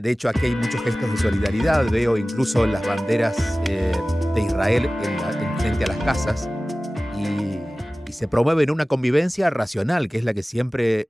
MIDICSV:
0, 0, Header, 1, 7, 480
1, 0, Start_track
1, 0, Tempo, 550459
1, 311, Time_signature, 4, 2, 24, 8
1, 9308, End_track
2, 0, Start_track
2, 0, Title_t, "Clean electric guitar"
2, 0, Program_c, 0, 27
2, 296, Note_on_c, 0, 57, 71
2, 303, Note_on_c, 0, 62, 62
2, 308, Note_on_c, 0, 67, 59
2, 316, Note_on_c, 0, 71, 69
2, 516, Note_off_c, 0, 57, 0
2, 519, Note_off_c, 0, 62, 0
2, 523, Note_off_c, 0, 67, 0
2, 525, Note_off_c, 0, 71, 0
2, 539, Note_on_c, 0, 57, 88
2, 545, Note_on_c, 0, 62, 78
2, 553, Note_on_c, 0, 67, 70
2, 557, Note_on_c, 0, 71, 97
2, 998, Note_off_c, 0, 57, 0
2, 1001, Note_off_c, 0, 62, 0
2, 1003, Note_off_c, 0, 67, 0
2, 1007, Note_off_c, 0, 71, 0
2, 1018, Note_on_c, 0, 57, 79
2, 1028, Note_on_c, 0, 62, 69
2, 1039, Note_on_c, 0, 67, 68
2, 1051, Note_on_c, 0, 71, 86
2, 2197, Note_off_c, 0, 57, 0
2, 2202, Note_off_c, 0, 62, 0
2, 2208, Note_off_c, 0, 67, 0
2, 2214, Note_off_c, 0, 71, 0
2, 2228, Note_on_c, 0, 57, 78
2, 2232, Note_on_c, 0, 62, 74
2, 2239, Note_on_c, 0, 67, 62
2, 2244, Note_on_c, 0, 71, 86
2, 2360, Note_off_c, 0, 57, 0
2, 2362, Note_off_c, 0, 62, 0
2, 2364, Note_off_c, 0, 67, 0
2, 2368, Note_off_c, 0, 71, 0
2, 2463, Note_on_c, 0, 57, 97
2, 2467, Note_on_c, 0, 62, 85
2, 2472, Note_on_c, 0, 67, 83
2, 2479, Note_on_c, 0, 71, 109
2, 2549, Note_off_c, 0, 57, 0
2, 2551, Note_off_c, 0, 62, 0
2, 2553, Note_off_c, 0, 67, 0
2, 2557, Note_off_c, 0, 71, 0
2, 2940, Note_on_c, 0, 57, 94
2, 2947, Note_on_c, 0, 62, 83
2, 2951, Note_on_c, 0, 67, 83
2, 2957, Note_on_c, 0, 71, 106
2, 3027, Note_off_c, 0, 57, 0
2, 3031, Note_off_c, 0, 62, 0
2, 3033, Note_off_c, 0, 67, 0
2, 3036, Note_off_c, 0, 71, 0
2, 4141, Note_on_c, 0, 57, 73
2, 4146, Note_on_c, 0, 62, 63
2, 4154, Note_on_c, 0, 67, 65
2, 4160, Note_on_c, 0, 72, 73
2, 4359, Note_off_c, 0, 57, 0
2, 4361, Note_off_c, 0, 62, 0
2, 4365, Note_off_c, 0, 67, 0
2, 4368, Note_off_c, 0, 72, 0
2, 4388, Note_on_c, 0, 57, 92
2, 4395, Note_on_c, 0, 62, 81
2, 4399, Note_on_c, 0, 67, 83
2, 4403, Note_on_c, 0, 72, 105
2, 4842, Note_off_c, 0, 57, 0
2, 4845, Note_off_c, 0, 62, 0
2, 4848, Note_off_c, 0, 67, 0
2, 4850, Note_off_c, 0, 72, 0
2, 4851, Note_on_c, 0, 57, 79
2, 4863, Note_on_c, 0, 62, 71
2, 4875, Note_on_c, 0, 67, 71
2, 4887, Note_on_c, 0, 72, 85
2, 6034, Note_off_c, 0, 57, 0
2, 6040, Note_off_c, 0, 62, 0
2, 6045, Note_off_c, 0, 67, 0
2, 6051, Note_off_c, 0, 72, 0
2, 6062, Note_on_c, 0, 57, 86
2, 6066, Note_on_c, 0, 62, 74
2, 6073, Note_on_c, 0, 67, 76
2, 6077, Note_on_c, 0, 72, 97
2, 6197, Note_off_c, 0, 57, 0
2, 6199, Note_off_c, 0, 62, 0
2, 6202, Note_off_c, 0, 67, 0
2, 6204, Note_off_c, 0, 72, 0
2, 6304, Note_on_c, 0, 57, 101
2, 6309, Note_on_c, 0, 62, 90
2, 6314, Note_on_c, 0, 67, 93
2, 6318, Note_on_c, 0, 72, 116
2, 6389, Note_off_c, 0, 57, 0
2, 6392, Note_off_c, 0, 62, 0
2, 6394, Note_off_c, 0, 67, 0
2, 6396, Note_off_c, 0, 72, 0
2, 6784, Note_on_c, 0, 57, 94
2, 6789, Note_on_c, 0, 62, 86
2, 6795, Note_on_c, 0, 67, 87
2, 6801, Note_on_c, 0, 72, 106
2, 6869, Note_off_c, 0, 57, 0
2, 6872, Note_off_c, 0, 62, 0
2, 6875, Note_off_c, 0, 67, 0
2, 6878, Note_off_c, 0, 72, 0
2, 9308, End_track
3, 0, Start_track
3, 0, Title_t, "Handpan"
3, 0, Program_c, 1, 114
3, 2230, Note_on_c, 1, 62, 91
3, 2459, Note_off_c, 1, 62, 0
3, 2473, Note_on_c, 1, 71, 71
3, 2591, Note_off_c, 1, 71, 0
3, 2712, Note_on_c, 1, 62, 77
3, 2831, Note_off_c, 1, 62, 0
3, 2948, Note_on_c, 1, 64, 92
3, 3178, Note_off_c, 1, 64, 0
3, 3190, Note_on_c, 1, 62, 89
3, 3419, Note_off_c, 1, 62, 0
3, 3428, Note_on_c, 1, 71, 71
3, 3549, Note_off_c, 1, 71, 0
3, 3671, Note_on_c, 1, 64, 77
3, 3899, Note_off_c, 1, 64, 0
3, 3911, Note_on_c, 1, 64, 92
3, 4140, Note_off_c, 1, 64, 0
3, 4152, Note_on_c, 1, 62, 93
3, 4380, Note_off_c, 1, 62, 0
3, 4392, Note_on_c, 1, 72, 73
3, 4511, Note_off_c, 1, 72, 0
3, 4633, Note_on_c, 1, 62, 81
3, 4751, Note_off_c, 1, 62, 0
3, 4874, Note_on_c, 1, 65, 102
3, 5101, Note_off_c, 1, 65, 0
3, 5115, Note_on_c, 1, 62, 91
3, 5342, Note_off_c, 1, 62, 0
3, 5359, Note_on_c, 1, 72, 73
3, 5474, Note_off_c, 1, 72, 0
3, 5596, Note_on_c, 1, 65, 78
3, 5822, Note_off_c, 1, 65, 0
3, 5836, Note_on_c, 1, 65, 94
3, 6062, Note_off_c, 1, 65, 0
3, 6078, Note_on_c, 1, 62, 96
3, 6303, Note_off_c, 1, 62, 0
3, 6319, Note_on_c, 1, 72, 77
3, 6434, Note_off_c, 1, 72, 0
3, 6558, Note_on_c, 1, 62, 83
3, 6674, Note_off_c, 1, 62, 0
3, 6796, Note_on_c, 1, 65, 97
3, 7022, Note_off_c, 1, 65, 0
3, 7034, Note_on_c, 1, 62, 104
3, 7261, Note_off_c, 1, 62, 0
3, 7271, Note_on_c, 1, 72, 70
3, 7390, Note_off_c, 1, 72, 0
3, 7510, Note_on_c, 1, 65, 80
3, 7739, Note_off_c, 1, 65, 0
3, 7753, Note_on_c, 1, 65, 99
3, 7980, Note_off_c, 1, 65, 0
3, 9308, End_track
4, 0, Start_track
4, 0, Title_t, "Ambient pad"
4, 0, Program_c, 2, 92
4, 4141, Note_on_c, 2, 60, 74
4, 4143, Note_on_c, 2, 50, 80
4, 4145, Note_on_c, 2, 53, 74
4, 4146, Note_on_c, 2, 76, 89
4, 7951, Note_off_c, 2, 60, 0
4, 7952, Note_off_c, 2, 50, 0
4, 7953, Note_off_c, 2, 53, 0
4, 7954, Note_off_c, 2, 76, 0
4, 9308, End_track
5, 0, Start_track
5, 0, Title_t, "Analog synth bass"
5, 0, Program_c, 3, 38
5, 308, Note_on_c, 3, 40, 95
5, 389, Note_off_c, 3, 40, 0
5, 1032, Note_on_c, 3, 40, 95
5, 1323, Note_off_c, 3, 40, 0
5, 1395, Note_on_c, 3, 35, 79
5, 1468, Note_off_c, 3, 35, 0
5, 1513, Note_on_c, 3, 40, 98
5, 1591, Note_off_c, 3, 40, 0
5, 1633, Note_on_c, 3, 40, 85
5, 1707, Note_off_c, 3, 40, 0
5, 2949, Note_on_c, 3, 40, 101
5, 3241, Note_off_c, 3, 40, 0
5, 3316, Note_on_c, 3, 38, 84
5, 3464, Note_off_c, 3, 38, 0
5, 3556, Note_on_c, 3, 40, 79
5, 3843, Note_off_c, 3, 40, 0
5, 3908, Note_on_c, 3, 35, 107
5, 3989, Note_off_c, 3, 35, 0
5, 4036, Note_on_c, 3, 43, 91
5, 4109, Note_off_c, 3, 43, 0
5, 4153, Note_on_c, 3, 38, 100
5, 4231, Note_off_c, 3, 38, 0
5, 4874, Note_on_c, 3, 38, 98
5, 5164, Note_off_c, 3, 38, 0
5, 5238, Note_on_c, 3, 33, 80
5, 5310, Note_off_c, 3, 33, 0
5, 5360, Note_on_c, 3, 38, 97
5, 5435, Note_off_c, 3, 38, 0
5, 5479, Note_on_c, 3, 38, 88
5, 5550, Note_off_c, 3, 38, 0
5, 6796, Note_on_c, 3, 38, 95
5, 7085, Note_off_c, 3, 38, 0
5, 7160, Note_on_c, 3, 36, 85
5, 7305, Note_off_c, 3, 36, 0
5, 7397, Note_on_c, 3, 38, 76
5, 7684, Note_off_c, 3, 38, 0
5, 7753, Note_on_c, 3, 33, 115
5, 7831, Note_off_c, 3, 33, 0
5, 7879, Note_on_c, 3, 41, 93
5, 7950, Note_off_c, 3, 41, 0
5, 9308, End_track
6, 0, Start_track
6, 0, Title_t, "Frame drum"
6, 1393, Note_on_c, 9, 64, 71
6, 1481, Note_off_c, 9, 64, 0
6, 5229, Note_on_c, 9, 64, 73
6, 5316, Note_off_c, 9, 64, 0
6, 7155, Note_on_c, 9, 64, 86
6, 7242, Note_off_c, 9, 64, 0
6, 9308, End_track
7, 0, Start_track
7, 0, Title_t, "Drums"
7, 310, Note_on_c, 9, 36, 113
7, 315, Note_on_c, 9, 82, 32
7, 397, Note_off_c, 9, 36, 0
7, 402, Note_off_c, 9, 82, 0
7, 552, Note_on_c, 9, 82, 70
7, 639, Note_off_c, 9, 82, 0
7, 675, Note_on_c, 9, 77, 57
7, 680, Note_on_c, 9, 82, 42
7, 762, Note_off_c, 9, 77, 0
7, 767, Note_off_c, 9, 82, 0
7, 793, Note_on_c, 9, 82, 32
7, 880, Note_off_c, 9, 82, 0
7, 1033, Note_on_c, 9, 82, 69
7, 1120, Note_off_c, 9, 82, 0
7, 1155, Note_on_c, 9, 36, 100
7, 1159, Note_on_c, 9, 82, 39
7, 1243, Note_off_c, 9, 36, 0
7, 1246, Note_off_c, 9, 82, 0
7, 1271, Note_on_c, 9, 26, 74
7, 1276, Note_on_c, 9, 82, 33
7, 1358, Note_off_c, 9, 26, 0
7, 1364, Note_off_c, 9, 82, 0
7, 1395, Note_on_c, 9, 77, 72
7, 1482, Note_off_c, 9, 77, 0
7, 1516, Note_on_c, 9, 82, 77
7, 1603, Note_off_c, 9, 82, 0
7, 1635, Note_on_c, 9, 36, 96
7, 1635, Note_on_c, 9, 77, 57
7, 1640, Note_on_c, 9, 82, 40
7, 1722, Note_off_c, 9, 36, 0
7, 1722, Note_off_c, 9, 77, 0
7, 1728, Note_off_c, 9, 82, 0
7, 1754, Note_on_c, 9, 82, 29
7, 1841, Note_off_c, 9, 82, 0
7, 1995, Note_on_c, 9, 82, 72
7, 2082, Note_off_c, 9, 82, 0
7, 2117, Note_on_c, 9, 82, 41
7, 2205, Note_off_c, 9, 82, 0
7, 2230, Note_on_c, 9, 36, 107
7, 2233, Note_on_c, 9, 82, 35
7, 2317, Note_off_c, 9, 36, 0
7, 2320, Note_off_c, 9, 82, 0
7, 2474, Note_on_c, 9, 82, 70
7, 2561, Note_off_c, 9, 82, 0
7, 2594, Note_on_c, 9, 77, 58
7, 2599, Note_on_c, 9, 82, 46
7, 2682, Note_off_c, 9, 77, 0
7, 2687, Note_off_c, 9, 82, 0
7, 2715, Note_on_c, 9, 82, 31
7, 2802, Note_off_c, 9, 82, 0
7, 2950, Note_on_c, 9, 36, 96
7, 2954, Note_on_c, 9, 82, 77
7, 3038, Note_off_c, 9, 36, 0
7, 3041, Note_off_c, 9, 82, 0
7, 3081, Note_on_c, 9, 82, 45
7, 3168, Note_off_c, 9, 82, 0
7, 3191, Note_on_c, 9, 26, 81
7, 3196, Note_on_c, 9, 82, 31
7, 3278, Note_off_c, 9, 26, 0
7, 3283, Note_off_c, 9, 82, 0
7, 3429, Note_on_c, 9, 77, 73
7, 3434, Note_on_c, 9, 82, 77
7, 3517, Note_off_c, 9, 77, 0
7, 3521, Note_off_c, 9, 82, 0
7, 3562, Note_on_c, 9, 82, 46
7, 3650, Note_off_c, 9, 82, 0
7, 3677, Note_on_c, 9, 82, 32
7, 3764, Note_off_c, 9, 82, 0
7, 3917, Note_on_c, 9, 82, 67
7, 4004, Note_off_c, 9, 82, 0
7, 4043, Note_on_c, 9, 82, 46
7, 4130, Note_off_c, 9, 82, 0
7, 4152, Note_on_c, 9, 36, 115
7, 4157, Note_on_c, 9, 82, 33
7, 4239, Note_off_c, 9, 36, 0
7, 4244, Note_off_c, 9, 82, 0
7, 4395, Note_on_c, 9, 82, 75
7, 4483, Note_off_c, 9, 82, 0
7, 4517, Note_on_c, 9, 77, 55
7, 4522, Note_on_c, 9, 82, 44
7, 4605, Note_off_c, 9, 77, 0
7, 4610, Note_off_c, 9, 82, 0
7, 4637, Note_on_c, 9, 82, 33
7, 4724, Note_off_c, 9, 82, 0
7, 4878, Note_on_c, 9, 82, 76
7, 4965, Note_off_c, 9, 82, 0
7, 4998, Note_on_c, 9, 36, 103
7, 5004, Note_on_c, 9, 82, 44
7, 5086, Note_off_c, 9, 36, 0
7, 5091, Note_off_c, 9, 82, 0
7, 5111, Note_on_c, 9, 26, 79
7, 5116, Note_on_c, 9, 82, 34
7, 5199, Note_off_c, 9, 26, 0
7, 5203, Note_off_c, 9, 82, 0
7, 5237, Note_on_c, 9, 77, 66
7, 5324, Note_off_c, 9, 77, 0
7, 5357, Note_on_c, 9, 82, 80
7, 5444, Note_off_c, 9, 82, 0
7, 5479, Note_on_c, 9, 36, 106
7, 5479, Note_on_c, 9, 77, 51
7, 5484, Note_on_c, 9, 82, 41
7, 5566, Note_off_c, 9, 36, 0
7, 5566, Note_off_c, 9, 77, 0
7, 5571, Note_off_c, 9, 82, 0
7, 5598, Note_on_c, 9, 82, 33
7, 5685, Note_off_c, 9, 82, 0
7, 5838, Note_on_c, 9, 82, 75
7, 5925, Note_off_c, 9, 82, 0
7, 5963, Note_on_c, 9, 82, 47
7, 6050, Note_off_c, 9, 82, 0
7, 6073, Note_on_c, 9, 36, 115
7, 6079, Note_on_c, 9, 82, 35
7, 6161, Note_off_c, 9, 36, 0
7, 6166, Note_off_c, 9, 82, 0
7, 6319, Note_on_c, 9, 82, 70
7, 6406, Note_off_c, 9, 82, 0
7, 6439, Note_on_c, 9, 77, 60
7, 6444, Note_on_c, 9, 82, 46
7, 6526, Note_off_c, 9, 77, 0
7, 6531, Note_off_c, 9, 82, 0
7, 6557, Note_on_c, 9, 82, 30
7, 6644, Note_off_c, 9, 82, 0
7, 6793, Note_on_c, 9, 36, 104
7, 6797, Note_on_c, 9, 82, 79
7, 6880, Note_off_c, 9, 36, 0
7, 6884, Note_off_c, 9, 82, 0
7, 6923, Note_on_c, 9, 82, 45
7, 7010, Note_off_c, 9, 82, 0
7, 7034, Note_on_c, 9, 26, 74
7, 7039, Note_on_c, 9, 82, 32
7, 7121, Note_off_c, 9, 26, 0
7, 7126, Note_off_c, 9, 82, 0
7, 7274, Note_on_c, 9, 77, 74
7, 7279, Note_on_c, 9, 82, 80
7, 7361, Note_off_c, 9, 77, 0
7, 7366, Note_off_c, 9, 82, 0
7, 7405, Note_on_c, 9, 82, 43
7, 7492, Note_off_c, 9, 82, 0
7, 7518, Note_on_c, 9, 82, 33
7, 7605, Note_off_c, 9, 82, 0
7, 7756, Note_on_c, 9, 82, 73
7, 7843, Note_off_c, 9, 82, 0
7, 7879, Note_on_c, 9, 82, 45
7, 7966, Note_off_c, 9, 82, 0
7, 9308, End_track
0, 0, End_of_file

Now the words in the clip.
de hecho, aquí hay muchos gestos de solidaridad, veo incluso las banderas eh, de Israel en, frente a las casas y, se promueve una convivencia racional, que es la que siempre